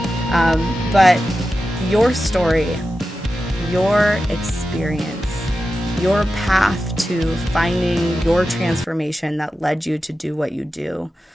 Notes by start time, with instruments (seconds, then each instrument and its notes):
Already playing: overdriven electric guitar A#2 F3 A#3, tonewheel organ A#3 F4 C5, lead electric guitar A#4 A#5
0.03 picked electric bass A#1, overdriven electric guitar A#2 D3 F3 A#3, snare, crash
0.07 overdriven electric guitar D4
0.29 picked electric bass A#1
0.52 picked electric bass A#1, overdriven electric guitar A#2 F3 A#3, kick, crash
0.78 picked electric bass G#1, overdriven electric guitar A#2 F3 A#3
1.02 picked electric bass A#2, snare
1.15 snare
1.27 picked electric bass A#1, snare
1.40 snare
1.52 picked electric bass A#1, overdriven electric guitar A#2 F3 A#3, kick, open hi-hat
1.77 open hi-hat
2.01 picked electric bass D#2, overdriven electric guitar D#3 A#3 D#4, snare, open hi-hat
2.26 picked electric bass G#2, overdriven electric guitar G#3 D#4 G#4, kick, open hi-hat
2.50 picked electric bass F2, overdriven electric guitar F3 C4 F4, kick, open hi-hat
2.75 picked electric bass A#1, overdriven electric guitar A#2 F3, open hi-hat
3.00 muted picked electric bass stroke, muted distorted electric guitar stroke, muted overdriven electric guitar stroke, snare, open hi-hat
3.25 picked electric bass A#1, overdriven electric guitar A#2 F3 A#3, kick, open hi-hat
3.50 picked electric bass A#1, overdriven electric guitar A#2 F3 A#3, kick, open hi-hat
3.75 open hi-hat
3.99 picked electric bass D#2, overdriven electric guitar D#3 A#3 D#4, snare, open hi-hat
4.24 picked electric bass G#2, overdriven electric guitar G#3 D#4 G#4, kick, open hi-hat
4.49 picked electric bass F2, overdriven electric guitar F3 C4 F4, kick, open hi-hat
4.73 picked electric bass A#1, overdriven electric guitar A#2 F3, open hi-hat
4.98 muted picked electric bass stroke, muted overdriven electric guitar stroke, muted distorted electric guitar stroke, snare, open hi-hat
5.23 picked electric bass A#1, overdriven electric guitar A#2 F3 A#3, kick, open hi-hat
5.47 picked electric bass A#1, overdriven electric guitar A#2 F3 A#3, kick, open hi-hat
5.73 open hi-hat
5.86 snare
5.97 picked electric bass D#2, overdriven electric guitar D#3 A#3 D#4, snare, open hi-hat
6.22 picked electric bass G#2, overdriven electric guitar G#3 D#4 G#4, kick, open hi-hat
6.47 picked electric bass F2, overdriven electric guitar F3 C4 F4, kick, open hi-hat
6.72 picked electric bass A#1, overdriven electric guitar A#2 F3, open hi-hat
6.97 muted distorted electric guitar stroke, muted overdriven electric guitar stroke, muted picked electric bass stroke, snare, open hi-hat
7.22 picked electric bass A#1, overdriven electric guitar A#2 F3 A#3, kick, open hi-hat
7.46 picked electric bass A#1, overdriven electric guitar A#2 F3 A#3, kick, open hi-hat
7.72 open hi-hat
7.96 picked electric bass D#2, overdriven electric guitar D#3 A#3 D#4, snare, open hi-hat
8.21 picked electric bass G#2, overdriven electric guitar G#3 D#4 G#4, kick, open hi-hat
8.47 picked electric bass A#2, overdriven electric guitar A#3 F4 A#4, snare
8.71 picked electric bass F2, overdriven electric guitar F3 C4 F4, high tom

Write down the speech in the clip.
Um, but your story, your experience, your path to finding your transformation that led you to do what you do,